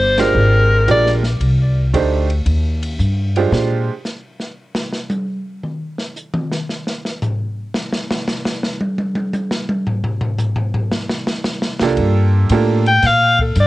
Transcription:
Already playing: upright bass G1, clarinet C5
0.18 upright piano G#3 D4 F4 G4 C5, clarinet A#4, snare, ride
0.35 upright bass G#1, kick
0.88 upright bass A#1, upright piano G#3 D4 F4 G4 A#4, clarinet D5, kick, hi-hat pedal, ride
1.06 snare
1.23 snare
1.40 upright bass C2, kick, ride
1.94 upright bass D2, upright piano A3 D4 D#4 G4 C5, kick, hi-hat pedal, ride
2.30 ride
2.46 upright bass D#2, kick, ride
2.83 ride
2.99 upright bass G2, kick, hi-hat pedal
3.36 upright piano G#3 D4 F4 G4 C5, ride
3.51 upright bass A#2, snare
4.05 snare, hi-hat pedal
4.40 snare
4.75 snare
4.93 snare
5.10 hi-hat pedal, high tom
5.63 mid tom
5.98 snare
6.16 hi-hat pedal
6.34 mid tom
6.51 snare
6.69 snare
6.87 snare
7.05 snare
7.22 floor tom, hi-hat pedal
7.74 snare
7.92 snare
8.11 snare
8.28 snare, hi-hat pedal
8.45 snare
8.63 snare
8.81 high tom
8.98 high tom
9.15 high tom
9.33 hi-hat pedal, high tom
9.51 snare
9.69 high tom
9.87 floor tom
10.04 floor tom
10.21 floor tom
10.38 floor tom, hi-hat pedal
10.56 floor tom
10.74 floor tom
10.92 snare
11.09 snare
11.27 snare
11.44 snare, hi-hat pedal
11.62 snare
11.79 upright bass C2, upright piano A#3 D4 F4 G4 A4, snare
11.97 upright bass G2, kick, ride
12.49 upright bass A2, upright piano A#3 D4 F4 G4 A4, kick, hi-hat pedal, ride
12.86 clarinet G5, ride
13.02 upright bass A#2, kick, snare, ride
13.06 clarinet F5
13.39 clarinet A4, kick
13.55 upright bass G2, kick, hi-hat pedal, ride
13.60 clarinet D5

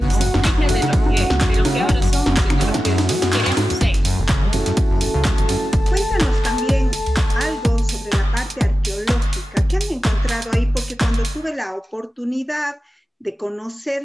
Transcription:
Already playing: analog synth bass F#1, acid bass C#3, analog synth pad F#4 F#5
0.10 acid bass A3, snare, closed hi-hat
0.21 acid bass E2, open hi-hat, ride
0.34 analog synth bass F#1, acid bass F#2, snare, high conga
0.45 kick, snare, clap, closed hi-hat, ride
0.58 acid bass F#2, high conga
0.69 acid bass F#1, analog synth bass F#1, grand piano A3 C#4 E4 F#4, open hi-hat, ride
0.82 acid bass C#3, snare, closed hi-hat, high conga
0.93 acid bass A3, kick, closed hi-hat, ride
1.06 analog synth bass F#1, acid bass E2, high conga
1.17 acid bass F#2, open hi-hat, ride
1.30 analog synth bass C#2, snare
1.41 acid bass F#2, kick, snare, clap, closed hi-hat, ride, high conga
1.54 acid bass F#1, analog synth bass F#1, closed hi-hat
1.65 acid bass C#3, grand piano A3 C#4 E4 F#4, open hi-hat, ride, high conga
1.78 acid bass A3
1.89 analog synth bass F#1, acid bass E2, kick, closed hi-hat, ride, high conga
2.02 acid bass F#2, snare, closed hi-hat
2.13 open hi-hat, ride
2.26 analog synth bass F#1, acid bass F#2, snare, high conga
2.37 acid bass F#1, kick, snare, clap, closed hi-hat, ride
2.50 acid bass C#3, finger snap, snare, closed hi-hat, high conga
2.61 analog synth bass F#1, grand piano A3 C#4 E4 F#4, acid bass A3, clap, open hi-hat, ride
2.74 acid bass E2, snare, closed hi-hat, high conga
2.85 acid bass F#2, snare, closed hi-hat, ride
2.98 snare, closed hi-hat, ride, high conga
3.09 acid bass F#3, grand piano A3 C#4 E4 F#4, snare, open hi-hat, ride
3.22 acid bass F#2, snare, closed hi-hat, ride
3.33 acid bass A2, snare, clap, closed hi-hat, ride, high conga
3.40 snare, ride
3.46 acid bass F#2, finger snap, snare, closed hi-hat, ride
3.52 snare, ride
3.57 acid bass G#2, grand piano A3 C#4 E4 F#4, snare, open hi-hat, ride, high conga
3.70 acid bass E2, closed hi-hat
3.81 analog synth bass F#1, acid bass F#2, analog synth pad A4 A5, kick, closed hi-hat, ride
3.94 snare, closed hi-hat
4.05 acid bass F#2, open hi-hat, ride
4.18 acid bass F#1, analog synth bass F#1
4.29 acid bass C#3, kick, snare, clap, closed hi-hat, ride
4.42 acid bass A3
4.53 analog synth bass F#1, acid bass E2, grand piano A3 C#4 E4 F#4, open hi-hat, ride
4.66 acid bass F#2, snare, closed hi-hat
4.77 kick, closed hi-hat, ride
4.90 analog synth bass F#1, acid bass F#2
5.01 acid bass F#1, open hi-hat, ride
5.14 analog synth bass C#2, acid bass C#3
5.25 acid bass A3, kick, snare, clap, closed hi-hat, ride
5.38 analog synth bass F#1, acid bass E2, closed hi-hat
5.49 acid bass F#2, grand piano A3 C#4 E4 F#4, open hi-hat, ride
5.73 analog synth bass F#1, kick, closed hi-hat, ride
5.86 snare, closed hi-hat
5.97 open hi-hat, ride
6.10 analog synth bass F#1
6.21 kick, snare, clap, closed hi-hat, ride
6.34 snare
6.45 analog synth bass F#1, clap, open hi-hat, ride
6.58 closed hi-hat
6.69 kick, closed hi-hat, ride
6.82 analog synth bass F#1
6.93 open hi-hat, ride
7.06 analog synth bass C#2, ride
7.17 kick, snare, clap, closed hi-hat, ride
7.30 analog synth bass F#1, closed hi-hat, ride
7.41 open hi-hat, ride
7.65 kick, closed hi-hat
7.78 closed hi-hat
7.89 open hi-hat
8.13 kick, clap, closed hi-hat
8.37 open hi-hat
8.50 closed hi-hat
8.61 kick, closed hi-hat
8.85 open hi-hat
9.09 kick, clap, closed hi-hat
9.22 closed hi-hat
9.33 open hi-hat
9.57 kick, closed hi-hat
9.70 closed hi-hat
9.81 open hi-hat
10.05 kick, clap, closed hi-hat
10.29 clap, open hi-hat
10.42 closed hi-hat
10.53 kick, closed hi-hat
10.77 open hi-hat
10.90 closed hi-hat
11.01 kick, clap, closed hi-hat
11.14 closed hi-hat
11.25 open hi-hat

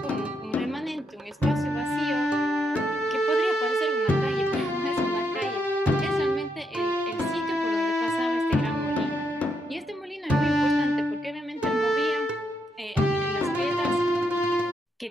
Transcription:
Already playing: violin section G4, clarinet G4
0.03 oud G4
0.09 oud G4, darbuka tek, frame drum
0.18 oud G4
0.25 oud G4
0.53 darbuka tek, frame drum
0.65 darbuka ka
0.76 darbuka tek
0.87 darbuka ka
0.98 darbuka tek
1.09 darbuka ka
1.20 darbuka tek
1.31 darbuka ka
1.42 clarinet D4, violin section D4, oud D4, darbuka dum, frame drum
2.31 oud G4, darbuka ka
2.75 clarinet A4, oud A4, violin section A4, darbuka tek, frame drum
4.08 clarinet G4, oud G4, violin section G4, darbuka dum, frame drum
4.46 oud G4
4.52 oud F4, clarinet F4, violin section F4, darbuka tek, frame drum
4.97 darbuka tek, frame drum
5.35 clarinet A4
5.42 oud G4, clarinet G4, violin section G4, darbuka ka
5.86 oud G4, violin section G4, clarinet G4, darbuka dum, frame drum
5.92 oud F4
5.99 oud G4
6.75 oud F4, violin section F4, clarinet F4
7.12 oud F4, clarinet F4
7.19 oud E4, clarinet E4, violin section E4, darbuka tek, frame drum
8.08 oud E4
8.52 oud D4, violin section D4, clarinet D4, darbuka dum, frame drum
8.59 oud E4
8.65 oud D4
8.97 darbuka tek, frame drum
9.41 darbuka tek, frame drum
9.86 darbuka ka
10.30 oud D4, clarinet D4, violin section D4, darbuka dum, frame drum
11.19 darbuka ka
11.56 violin section A#4
11.63 oud A4, violin section A4, clarinet A4, darbuka tek, frame drum
12.29 oud A4
12.96 oud G4, violin section G4, clarinet G4, darbuka dum, frame drum
13.41 clarinet F4, darbuka tek, frame drum
13.48 clarinet E4
13.55 oud F4, violin section F4, clarinet F4
13.62 oud F4
13.71 oud F4
13.77 oud F4
13.85 oud F4, darbuka tek, frame drum
13.92 oud F4
14.00 oud F4
14.08 oud F4
14.15 oud F4
14.22 oud F4
14.30 violin section F4, oud F4, clarinet F4, darbuka ka
14.37 oud F4
14.44 oud F4
14.52 oud F4
14.59 oud F4

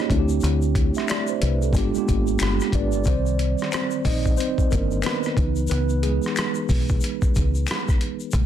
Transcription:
Already playing: tine electric piano A#3 C#4 D#4 F4 G4 G#4 C5 C#5 D#5
0.08 fingered electric bass D2, tine electric piano A3 C4 D4 E4 F#4, kick, closed hi-hat
0.19 tine electric piano G4
0.29 shaker
0.41 fingered electric bass D2, closed hi-hat, shaker
0.62 shaker
0.75 kick, closed hi-hat
0.95 tine electric piano E5, cross-stick, shaker
1.08 tine electric piano D5, finger snap, cross-stick, closed hi-hat, shaker
1.27 tine electric piano C5, shaker
1.42 fingered electric bass C2, tine electric piano B4, closed hi-hat
1.62 tine electric piano A4, shaker
1.73 fingered electric bass G1, tine electric piano G#3 B3 D4 F4, kick, closed hi-hat, shaker
1.78 tine electric piano G4
1.94 tine electric piano G#3 A#3 D4 F4, muted fingered electric bass stroke, shaker
1.98 tine electric piano B3 G4
2.08 fingered electric bass G#1, kick, closed hi-hat, shaker
2.27 shaker
2.39 fingered electric bass G1, finger snap, cross-stick, closed hi-hat, shaker
2.60 tine electric piano G4, cross-stick, shaker
2.72 fingered electric bass G#1, tine electric piano D4 B4 D5, kick, closed hi-hat
2.92 fingered electric bass G1, tine electric piano D5, shaker
3.04 fingered electric bass C2, tine electric piano D#3 G3, kick, closed hi-hat, shaker
3.08 tine electric piano C4 C5 D5
3.26 shaker
3.39 closed hi-hat
3.58 cross-stick, shaker
3.72 tine electric piano C4 C5, finger snap, cross-stick, closed hi-hat, shaker
3.91 shaker
4.05 fingered electric bass A#1, tine electric piano D#4 D#5, kick, open hi-hat, shaker
4.26 kick, shaker
4.37 tine electric piano C4 C5, closed hi-hat, shaker
4.58 kick, shaker
4.71 fingered electric bass G1, tine electric piano D#3 A#3 D4 A#4, kick, closed hi-hat, shaker
4.91 shaker
5.02 tine electric piano B3 B4, finger snap, closed hi-hat, shaker
5.06 cross-stick
5.23 cross-stick, shaker
5.37 fingered electric bass C#2, tine electric piano E3 B3 D#4, kick, closed hi-hat
5.56 shaker
5.67 fingered electric bass C#2, tine electric piano B4, closed hi-hat, shaker
5.72 tine electric piano B3
5.89 shaker
6.03 tine electric piano G#3 G#4, closed hi-hat
6.22 cross-stick, shaker
6.36 finger snap, cross-stick, closed hi-hat, shaker
6.54 shaker
6.69 fingered electric bass B1, kick, open hi-hat, shaker
6.89 kick, shaker
7.01 closed hi-hat, shaker
7.22 muted fingered electric bass stroke, kick, shaker
7.35 fingered electric bass C#2, kick, closed hi-hat, shaker
7.55 shaker
7.67 finger snap, closed hi-hat, shaker
7.71 cross-stick
7.88 kick, cross-stick, shaker
8.01 closed hi-hat
8.20 shaker
8.31 fingered electric bass A#1, tine electric piano C#3 G#3 A#3, kick, closed hi-hat, shaker

